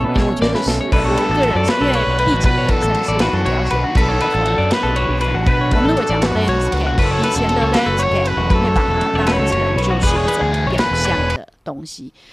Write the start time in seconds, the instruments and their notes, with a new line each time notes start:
Already playing: clean electric guitar B2 F#3 A3 C#4, trumpet A4
0.03 fingered electric bass B2, clean electric guitar B4
0.16 clean electric guitar C#4 C#5, kick, snare
0.41 fingered electric bass A1, clean electric guitar C#4 D5, snare
0.55 clean electric guitar B4, snare
0.66 fingered electric bass B1, clean electric guitar A3 A4, snare
0.81 clean electric guitar C#5
0.92 fingered electric bass B1, overdriven electric guitar F#3 B3 D4 F#4, trumpet A4, clean electric guitar B4, kick, crash
1.05 clean electric guitar C#5
1.17 overdriven electric guitar F#3 B3 D4 F#4, clean electric guitar B4, ride
1.29 fingered electric bass A1, clean electric guitar A4
1.42 overdriven electric guitar F#3 B3 D4 F#4, ride
1.55 fingered electric bass F#2, clean electric guitar D5
1.67 overdriven electric guitar F#3 B3 D4 F#4, clean electric guitar B4, trumpet B4, snare, ride
1.81 fingered electric bass B1, clean electric guitar A4
1.93 overdriven electric guitar F#3 B3 D4 F#4, clean electric guitar C#5, ride
2.07 fingered electric bass B1
2.19 overdriven electric guitar F#3 B3 D4 F#4, clean electric guitar B4, ride
2.32 fingered electric bass A1, clean electric guitar F#4
2.44 fingered electric bass B2, overdriven electric guitar F#3 B3 D4 F#4, trumpet B4, clean electric guitar B4, kick, ride
2.58 clean electric guitar C#5
2.69 overdriven electric guitar F#3 B3 D4 F#4, trumpet A4, clean electric guitar B4, kick, ride
2.83 fingered electric bass A1, clean electric guitar A4
2.94 overdriven electric guitar F#3 B3 D4 F#4, ride
3.08 fingered electric bass A1, clean electric guitar D5
3.19 overdriven electric guitar F#3 B3 D4 F#4, trumpet F#4, clean electric guitar B4, snare, ride
3.33 fingered electric bass F#2, clean electric guitar A4
3.45 fingered electric bass B1, overdriven electric guitar F#3 B3 D4 F#4, clean electric guitar C#5, ride
3.70 fingered electric bass B1, overdriven electric guitar F#3 B3 D4 F#4, clean electric guitar B4, ride
3.84 clean electric guitar F#4
3.95 fingered electric bass B1, overdriven electric guitar F#3 B3 D4 F#4, trumpet A4, clean electric guitar B4, kick, crash
4.09 clean electric guitar C#5
4.20 overdriven electric guitar F#3 B3 D4 F#4, clean electric guitar B4, ride
4.34 fingered electric bass A1, clean electric guitar A4
4.45 overdriven electric guitar F#3 B3 D4 F#4, ride
4.58 fingered electric bass F#2, clean electric guitar D5
4.70 overdriven electric guitar F#3 B3 D4 F#4, clean electric guitar B4, trumpet B4, snare, ride
4.83 fingered electric bass B1, clean electric guitar A4
4.95 overdriven electric guitar F#3 B3 D4 F#4, clean electric guitar C#5, ride
5.09 fingered electric bass B1
5.21 overdriven electric guitar F#3 B3 D4 F#4, clean electric guitar B4, ride
5.34 fingered electric bass A1, clean electric guitar F#4
5.46 fingered electric bass B2, overdriven electric guitar F#3 B3 D4 F#4, clean electric guitar B4, trumpet B4, kick, ride
5.61 clean electric guitar C#5
5.71 overdriven electric guitar F#3 B3 D4 F#4, trumpet A4, clean electric guitar B4, kick, ride
5.84 fingered electric bass A1, clean electric guitar A4
5.97 overdriven electric guitar F#3 B3 D4 F#4, ride
6.09 fingered electric bass A1, clean electric guitar D5
6.21 overdriven electric guitar F#3 B3 D4 F#4, clean electric guitar B4, snare, ride
6.26 trumpet F#4
6.35 fingered electric bass F#2, clean electric guitar A4
6.47 fingered electric bass B1, overdriven electric guitar F#3 B3 D4 F#4, clean electric guitar C#5, ride
6.72 fingered electric bass C#2, overdriven electric guitar F#3 B3 D4 F#4, clean electric guitar B4, ride
6.87 clean electric guitar F#4
6.97 fingered electric bass F#1, overdriven electric guitar F#3 A3 C#4 F#4, trumpet A4, clean electric guitar B4, kick, crash
7.11 clean electric guitar C#5
7.23 overdriven electric guitar F#3 A3 C#4 F#4, clean electric guitar B4, ride
7.36 fingered electric bass E1, clean electric guitar A4
7.48 overdriven electric guitar F#3 A3 C#4 F#4, ride
7.62 fingered electric bass C#2, clean electric guitar C#5
7.73 overdriven electric guitar F#3 A3 C#4 F#4, clean electric guitar B4, snare, ride
7.79 trumpet B4
7.86 fingered electric bass F#1, clean electric guitar A4
7.98 overdriven electric guitar F#3 A3 C#4 F#4, clean electric guitar C#5, ride
8.03 trumpet C#5
8.11 fingered electric bass F#1
8.24 overdriven electric guitar F#3 A3 C#4 F#4, clean electric guitar B4, trumpet B4, ride
8.37 fingered electric bass E1, clean electric guitar F#4
8.49 fingered electric bass F#2, overdriven electric guitar F#3 A3 C#4 F#4, clean electric guitar B4, kick, ride
8.53 trumpet A4
8.64 clean electric guitar C#5
8.76 overdriven electric guitar F#3 A3 C#4 F#4, clean electric guitar B4, kick, ride
8.88 fingered electric bass E1, clean electric guitar A4
9.01 overdriven electric guitar F#3 A3 C#4 F#4, ride
9.13 fingered electric bass E1, clean electric guitar C#5
9.26 overdriven electric guitar F#3 A3 C#4 F#4, clean electric guitar B4, snare, ride
9.32 trumpet C#5
9.38 fingered electric bass C#2, clean electric guitar A4
9.51 fingered electric bass F#1, overdriven electric guitar F#3 A3 C#4 F#4, clean electric guitar C#5, ride
9.76 fingered electric bass B1, overdriven electric guitar F#3 A3 C#4 F#4, clean electric guitar B4, ride
9.91 clean electric guitar F#4
10.02 fingered electric bass E1, overdriven electric guitar E3 B3 D4 G#4, clean electric guitar B4, kick, crash
10.07 trumpet G#4
10.16 clean electric guitar C#5
10.27 overdriven electric guitar E3 B3 D4 G#4, clean electric guitar B4, ride
10.41 fingered electric bass D2, clean electric guitar G#4
10.52 overdriven electric guitar E3 B3 D4 G#4, ride
10.66 fingered electric bass B1, clean electric guitar C#5
10.78 overdriven electric guitar E3 B3 D4 G#4, trumpet B4, clean electric guitar B4, snare, ride
10.91 fingered electric bass E1, clean electric guitar A4
11.04 overdriven electric guitar E3 B3 D4 G#4, clean electric guitar C#5, ride
11.17 fingered electric bass E1
11.30 overdriven electric guitar E3 B3 D4 G#4, clean electric guitar B4, ride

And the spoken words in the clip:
哎，我觉得是哎，我个人是因为地景本身是我们了解我们自己的风土的一部分。我们如果讲 landscape，以前的 landscape 会把它当成就是一种表象的东西，